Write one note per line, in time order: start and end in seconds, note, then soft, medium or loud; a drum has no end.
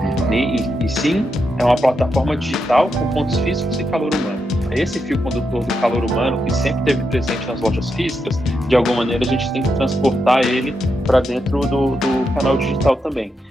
0.00 0.13 C#2 medium
0.00 0.15 G3 medium
0.00 0.14 B3 medium
0.00 0.14 F4 medium
0.00 0.05 G4 soft
0.00 0.19 B4 medium
0.00 0.04 E5 medium
0.00 0.19 G5 medium
0.00 0.19 A5 medium
0.04 0.41 G4 medium
0.04 0.27 E5 medium
0.17 0.73 C2 loud
0.17 1.39 C3 medium
0.17 3.31 D3 medium
0.17 9.61 B3 medium
0.17 1.39 B3 medium
0.17 3.31 D4 medium
0.17 3.30 E4 medium
0.17 1.40 D5 medium
0.17 kick loud
0.17 closed hi-hat medium
0.17 muted conga soft
0.22 0.28 D#5 medium
0.29 1.44 E5 medium
0.56 closed hi-hat medium
0.56 high conga medium
0.81 kick loud
0.96 snare loud
0.96 clap medium
0.96 closed hi-hat medium
0.96 muted conga soft
1.22 muted fretless electric bass stroke medium
1.33 1.71 B1 medium
1.33 kick loud
1.33 closed hi-hat medium
1.33 low conga medium
1.60 closed hi-hat soft
1.76 closed hi-hat medium
1.76 muted conga soft
1.99 kick loud
2.14 2.49 E2 medium
2.14 kick loud
2.14 closed hi-hat medium
2.14 muted conga soft
2.14 high conga medium
2.54 snare loud
2.54 clap loud
2.54 closed hi-hat medium
2.78 high conga medium
2.78 low conga medium
2.92 3.34 G#1 medium
2.92 3.25 C3 medium
2.92 3.26 B3 medium
2.92 3.26 D5 medium
2.92 closed hi-hat medium
2.96 3.27 G5 medium
3.32 3.89 G1 loud
3.32 4.54 G3 medium
3.32 6.46 G3 medium
3.32 4.54 F4 medium
3.32 6.46 F4 medium
3.32 4.55 A4 medium
3.32 4.55 B4 medium
3.32 kick loud
3.32 closed hi-hat medium
3.36 4.56 E5 medium
3.72 closed hi-hat medium
3.72 high conga medium
4.12 snare loud
4.12 clap medium
4.12 closed hi-hat medium
4.38 muted fretless electric bass stroke soft
4.50 4.87 F1 medium
4.50 kick medium
4.50 closed hi-hat medium
4.50 low conga medium
4.76 closed hi-hat soft
4.92 closed hi-hat medium
4.92 muted conga soft
5.15 kick loud
5.31 5.66 B1 medium
5.31 5.68 E5 medium
5.31 closed hi-hat medium
5.31 high conga medium
5.70 6.07 G5 medium
5.70 snare loud
5.70 clap medium
5.70 closed hi-hat medium
5.70 muted conga soft
5.94 kick medium
5.94 high conga medium
5.94 low conga medium
6.08 6.45 C#2 medium
6.08 6.41 G3 medium
6.08 6.42 F4 medium
6.08 6.42 A4 medium
6.08 6.43 B4 medium
6.08 6.47 A5 medium
6.08 closed hi-hat medium
6.08 muted conga soft
6.13 6.43 E5 medium
6.48 7.05 C2 loud
6.48 7.70 C3 medium
6.48 9.62 D3 medium
6.48 7.70 B3 medium
6.48 9.62 D4 medium
6.48 9.62 E4 medium
6.48 7.71 D5 medium
6.48 kick loud
6.48 closed hi-hat medium
6.53 7.72 E5 loud
6.87 closed hi-hat medium
6.87 muted conga soft
6.87 high conga medium
7.13 kick loud
7.27 snare loud
7.27 clap medium
7.27 closed hi-hat medium
7.54 muted fretless electric bass stroke soft
7.65 8.03 B1 medium
7.65 kick medium
7.65 closed hi-hat medium
7.65 muted conga soft
7.65 low conga medium
7.92 closed hi-hat soft
8.09 closed hi-hat medium
8.31 kick loud
8.46 8.81 D2 medium
8.46 kick loud
8.46 closed hi-hat medium
8.46 muted conga soft
8.46 high conga medium
8.86 muted fretless electric bass stroke soft
8.86 snare loud
8.86 clap medium
8.86 closed hi-hat medium
9.10 9.45 G1 medium
9.10 high conga medium
9.10 low conga medium
9.24 9.57 C3 medium
9.24 9.58 B3 medium
9.24 9.58 D5 medium
9.24 closed hi-hat medium
9.24 muted conga soft
9.29 9.59 G5 loud
9.64 10.21 G1 loud
9.64 10.86 G3 medium
9.64 12.77 G3 medium
9.64 12.77 B3 medium
9.64 12.77 F4 medium
9.64 10.86 F4 medium
9.64 10.87 A4 medium
9.64 10.87 B4 medium
9.64 kick loud
9.64 closed hi-hat medium
9.64 low conga medium
9.69 10.88 E5 medium
9.92 closed hi-hat medium
10.03 closed hi-hat medium
10.03 muted conga soft
10.03 high conga medium
10.43 snare loud
10.43 clap medium
10.43 closed hi-hat medium
10.70 muted fretless electric bass stroke soft
10.81 11.18 F1 medium
10.81 kick medium
10.81 closed hi-hat medium
10.81 low conga medium
11.06 kick medium
11.06 closed hi-hat soft
11.23 closed hi-hat medium
11.23 muted conga soft
11.46 kick loud
11.62 11.98 B1 medium
11.62 12.00 F5 medium
11.62 closed hi-hat medium
11.62 muted conga soft
11.62 high conga medium
12.02 12.40 A5 medium
12.02 snare loud
12.02 clap medium
12.02 closed hi-hat medium
12.02 muted conga soft
12.26 kick medium
12.26 high conga medium
12.26 low conga medium
12.40 12.77 C#2 medium
12.40 12.73 G3 medium
12.40 12.74 F4 medium
12.40 12.74 A4 medium
12.40 12.79 B5 medium
12.40 snare soft
12.40 closed hi-hat medium
12.40 muted conga soft
12.45 12.75 B4 medium
12.45 12.76 E5 medium
12.80 12.89 C2 loud
12.80 12.89 C3 medium
12.80 12.89 D3 medium
12.80 12.89 B3 medium
12.80 12.89 D4 medium
12.80 12.89 E4 medium
12.80 12.89 D5 medium
12.80 kick loud
12.80 closed hi-hat medium
12.80 muted conga soft
12.84 12.89 E5 medium